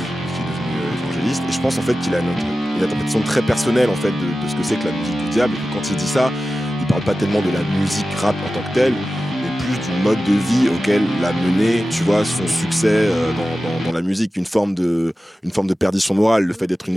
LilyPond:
\new Staff \with { instrumentName = "Distorted electric guitar" } { \clef bass \time 4/4 \key g \major \tempo 4 = 103 <f, c f>4. <f, c f>2~ <f, c f>8 | <d a d'>4. <d a d'>2~ <d a d'>8 | <d a d'>4. <d a d'>2~ <d a d'>8 | <g, d g>8 <g, d g>16 <d g>16 <g, d g>16 <d g>16 <g, d g>8. <d g>16 <g, d g>16 <d g>16 <g, d g>8 <g, d g>16 <d g>16 |
<c g c'>8 <c g c'>16 <g c'>16 <c g c'>16 <g c'>16 <c g c'>8. <g c'>16 <c g c'>16 <g c'>16 <c g c'>8 <c g c'>16 <g c'>16 | <e, b, e>8 <e, b, e>16 <b, e>16 <e, b, e>16 <b, e>16 <e, b, e>8. <b, e>16 <e, b, e>16 <b, e>16 <e, b, e>8 <e, b, e>16 <b, e>16 | }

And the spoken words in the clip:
vu qu'il est devenu évangéliste. Et je pense en fait qu'il a une, inter- une interprétation très personnelle en fait de, de ce que c'est que la musique du diable et que quand il dit ça, il parle pas tellement de la musique rap en tant que telle, mais plus du mode de vie auquel l'a mené, tu vois, son succès dans, dans, dans la musique, une forme de une forme de perdition morale, le fait d'être une